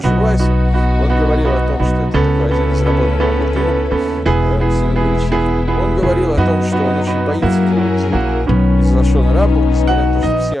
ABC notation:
X:1
M:6/8
L:1/8
Q:3/8=57
K:B
V:1 name="Upright piano"
[B,DF] [B,DF] [B,DF] [B,DF] [B,DF] [B,DF] | [B,C=A] [B,CA] [B,CA] [B,CA] [B,CA] [B,CA] | [B,EG] [B,EG] [B,EG] [B,EG] [B,EG] [B,EG] | [B,DF] [B,DF] [B,DF] [A,EF] [EF] [A,EF] |
z4 [Ff] [Dd] |]
V:2 name="Upright piano"
z6 | z6 | z6 | z6 |
[D,B,C]6 |]
V:3 name="French horn section"
z6 | z6 | z6 | z6 |
C2 D4 |]
V:4 name="String section"
[B,DF]6 | [C,CE=AB]6 | [G,B,E]6 | [F,B,D]3 [F,CEGA]3 |
[D,B,C]6 |]
V:5 name="Upright bass" clef=bass
B,,,4- B,,, B,,, | C,,4- C,, D,, | E,,,4- E,,, E,,, | F,,3 F,,2 A,,, |
B,,,4- B,,, A,,, |]